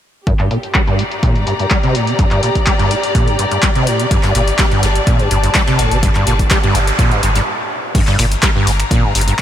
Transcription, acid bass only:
0.27 G2
0.39 G2
0.51 A#2
0.75 G3
0.87 G2
0.99 A2
1.23 A#2
1.35 G2
1.47 G2
1.59 G2
1.71 G3
1.83 C3
1.95 A2
2.07 C3
2.19 G2
2.31 G2
2.43 A#2
2.67 G3
2.79 G2
2.91 A2
3.15 A#2
3.27 G2
3.39 G2
3.51 G2
3.63 G3
3.75 C3
3.87 A2
3.99 C3
4.11 G2
4.23 G2
4.35 A#2
4.59 G3
4.71 G2
4.83 A2
5.07 A#2
5.20 G2
5.31 G2
5.43 G2
5.55 G3
5.68 C3
5.79 A2
5.92 C3
6.03 G2
6.16 G2
6.27 A#2
6.51 G3
6.64 G2
6.75 A2
6.99 A#2
7.11 G2
7.23 G2
7.35 G2
7.95 G2
8.07 G2
8.19 A#2
8.43 G3
8.55 G2
8.67 A2
8.91 A#2
9.03 G2
9.15 G2
9.27 G2

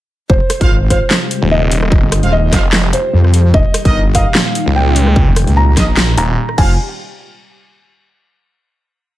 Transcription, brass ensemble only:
0.61 F4 C5 F5
0.90 F4 C5 F5
2.23 F4 C5 F5
2.53 F4 C5 F5
3.85 D#4 A#4 D#5
4.15 D#4 A#4 D#5
5.77 D#4 A#4 D#5
6.58 F4 C5 F5

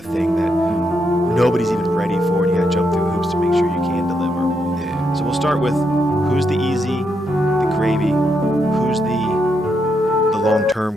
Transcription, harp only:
Already playing: E4
0.04 F2
0.27 A3
0.48 F3
0.69 A3
0.90 F3
1.11 A3
1.31 A#1
1.51 A3
1.70 F3
1.91 A3
2.12 F3
2.32 A3
2.52 F2
2.74 A3
2.92 G3
3.13 A3
3.31 G3
3.51 A3
3.71 G3
3.90 A3
4.11 A#3
4.30 A3
4.50 C4
4.72 A3
4.91 D2
5.12 A3
5.33 F#3
5.52 A3
5.71 F#3
5.89 A3
6.09 G2
6.29 B3
6.49 G3
6.68 B3
6.87 G3
7.06 B3
7.26 D2
7.47 A3
7.66 F#3
7.85 A3
8.03 F#3
8.23 A3
8.43 F#3
8.63 A3
8.83 B3
9.04 A3
9.23 D4
9.45 A3
9.64 A2
9.84 B3
10.04 G#3
10.24 B3
10.44 G#3
10.65 B3

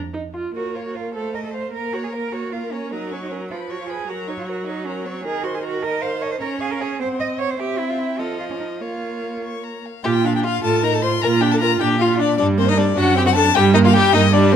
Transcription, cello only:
Already playing: F2
0.55 F#4
0.75 F4
0.86 F#4
0.95 F4
1.15 A4
1.34 A#4
1.44 A4
1.54 C5
1.73 A#4
1.93 F#4
2.04 G#4
2.13 A#4
2.32 F#4
2.52 F4
2.72 C#4
2.91 D#4
3.11 C#4
3.22 D#4
3.31 C#4
3.51 F4
3.70 F#4
3.80 F4
3.90 G#4
4.09 F#4
4.28 D#4
4.39 F4
4.47 F#4
4.67 D#4
4.86 C#4
5.05 C4
5.24 G#4
5.44 F#4
5.55 G#4
5.63 F#4
5.83 A#4
6.02 C5
6.21 C#5
6.32 C5
6.41 A#4
6.61 G#4
6.71 A#4
6.81 G#4
7.00 C5
7.20 D#5
7.39 C#5
7.50 C5
7.59 G4
7.79 E4
7.90 F4
7.99 E4
8.19 A4
8.39 F4
8.50 C#4
8.60 D#4
8.80 F4
10.04 A#2
10.63 A2
11.23 A#2
11.81 A#2
12.39 G2
12.97 F#2
13.56 G2
14.14 G2

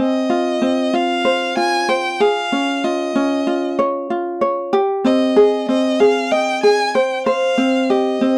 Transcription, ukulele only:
Already playing: G#4
0.00 C4
0.30 F4
0.62 C4
0.93 F4
1.25 C5
1.57 F4
1.89 C5
2.20 G#4
2.52 C#4
2.84 F4
3.15 C#4
3.47 F4
3.79 C#5
4.10 F4
4.41 C#5
4.73 G4
5.04 C4
5.36 G#4
5.69 C4
6.00 G#4
6.32 D#5
6.63 G#4
6.95 C5
7.26 C5
7.58 C4
7.90 G4
8.21 C4

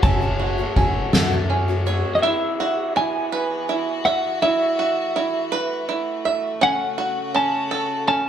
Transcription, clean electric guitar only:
0.03 A5
2.15 D#5
2.22 E5
2.97 G#5
4.05 F#5
4.42 E5
6.63 F#5
7.36 A5
8.08 A5

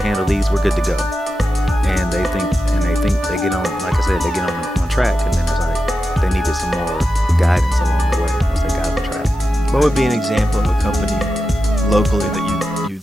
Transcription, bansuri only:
Already playing: F#5
0.28 E5
0.56 D5
1.12 E5
1.41 G#5
1.46 F#5
1.68 G#5 A5
1.90 F#5
1.97 E5 F#5
2.81 D5
3.36 G#5
3.41 F#5
3.65 G#5
3.91 B5 C#6
4.20 G#5
5.04 E5
5.60 F#5
5.64 E5
5.88 F#5
6.16 G#5
6.99 B5
7.85 G#5
8.41 E5
8.97 F#5
9.25 G#5
9.33 A5
9.41 G#5
10.03 F#5
10.10 E5 F#5
10.38 F#5
10.66 G#5
10.94 E5
11.79 C#5
12.34 C#6
12.63 B5

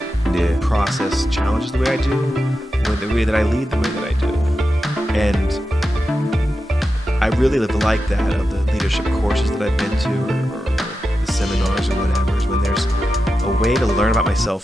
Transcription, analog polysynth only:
0.25 C4 D4 E4
0.99 C4 D4 E4
1.12 C4 D4 E4
1.37 C4 D4 E4
1.86 C4 D4 E4
2.11 C4 D4 G4
3.35 A3 D4 F4
3.72 A3 D4 F4
4.22 A3 D4 F4
4.96 A3 D4 F4
5.09 A3 D4 E4
5.34 A3 D4 G4
5.83 A3 D4 F4
6.08 A3 D4 E4
7.32 A3 C4 E4
7.69 A3 C4 E4
8.19 A3 C4 E4
8.93 A3 C4 E4
9.05 A3 C4 E4
9.30 A3 C4 G4
9.80 A3 C4 E4
10.05 A3 C4 E4
11.28 A#3 D4 F4
11.78 A#3 D4 F4
12.28 A#3 D4 F4
12.77 A#3 D4 G4
13.27 A#3 D4 F4
13.76 A#3 D4 F4
14.26 A#3 D4 F4

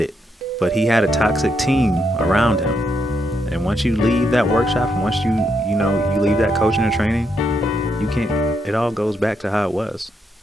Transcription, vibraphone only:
0.41 B4
0.63 D5
1.07 E5
1.29 F#5
1.97 E5
2.20 D5
2.44 C#5
2.67 B4
4.49 F#5
5.38 E5
5.83 D5
6.50 G5
8.29 D5

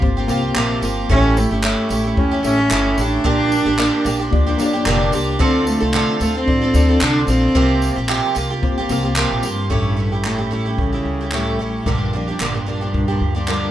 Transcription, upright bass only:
0.02 G1
0.28 C2
0.55 A#1
0.82 G1
1.10 A1
1.51 G1
1.90 A1
2.17 E2
2.44 A1
2.71 G1
2.97 A1
3.25 A#1
3.66 A1
4.05 A#1
4.33 D2
4.59 G1
4.86 F1
5.13 C2
5.40 D2
5.82 C2
6.20 D2
6.48 A1
6.74 D2
7.01 C2
7.28 A#1
7.55 C2
7.97 A#1
8.36 C2
8.63 G1
8.89 C2
9.32 A#1
9.43 G1
9.71 A1
10.24 G1
10.51 A1
10.78 A1
11.05 C#2
11.59 A1
11.86 A#1
12.40 A1
12.66 A#1
12.94 A#1
13.21 D2

